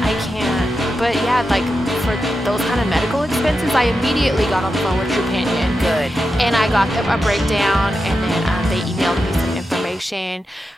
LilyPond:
<<
  \new Staff \with { instrumentName = "Overdriven electric guitar" } { \clef bass \time 4/4 \key a \lydian \tempo 4 = 168 <a, e a>8 <e, b,>8 <e, b, e>8 <b, fis b>8 <e, b, e>8 <e, b,>8 <g, d g>4 | <e, b, e>4 <g, d g>8 <b, fis b>4. <ais, f ais>8 <b, fis b>8 | <a, e a>8 <e, b,>8 <e, b, e>8 <b, fis b>8 <g, d g>8 <b, fis b>8 <e, b, e>8 <g, d g>8 | <e, b, e>4 <g, d g>8 <b, fis b>4. <ais, f ais>8 <b, fis b>8 |
<a, e a>8 <e, b,>8 <e, b, e>8 <b, fis b>8 <g, d g>8 <b, fis b>8 <e, b, e>8 <g, d g>8 | <a, e a>8 <d a d'>8 <c g c'>8 <a, e a>4 <d a d'>8 <a, e>8 <a, e a>8~ | <a, e a>8 <a, e>8 <c g c'>8 <g, d g>8 <e b e'>8 r4. | }
  \new Staff \with { instrumentName = "Picked electric bass" } { \clef bass \time 4/4 \key a \lydian a,,8 e,,8 e,,8 b,,8 e,,8 e,,8 g,,4 | e,,4 g,,8 b,,4. ais,,8 b,,8 | a,,8 e,,8 e,,8 b,,8 g,,8 b,,8 e,,8 g,,8 | e,,4 g,,8 b,,4. ais,,8 b,,8 |
a,,8 e,,8 e,,8 b,,8 g,,8 b,,8 e,,8 g,,8 | a,,8 d,8 c,8 a,,4 d,8 a,,8 a,,8~ | a,,8 a,,8 c,8 g,,8 e,8 r4. | }
  \new DrumStaff \with { instrumentName = "Drums" } \drummode { \time 4/4 <hho bd sn>4 <hho sn>8 bd8 <hho sn>4 <hho sn>4 | <hho bd sn>4 <hho sn>8 bd8 <hho sn>4 <hho sn>8 bd8 | <hho bd sn>4 <hho sn>8 bd8 <hho sn>8 bd8 <hho sn>8 bd8 | <hho bd sn>4 <hho sn>8 bd8 <hho sn>4 <hho sn>8 bd8 |
<hho bd sn>4 <hho sn>8 bd8 <hho sn>8 bd8 sn8 tomfh8 | <cymc bd>8 bd8 <hho sn>8 bd8 hho8 bd8 <hho sn>8 bd8 | <hho bd>4 <hho sn>8 bd8 <hho bd>4 <hho sn>4 | }
>>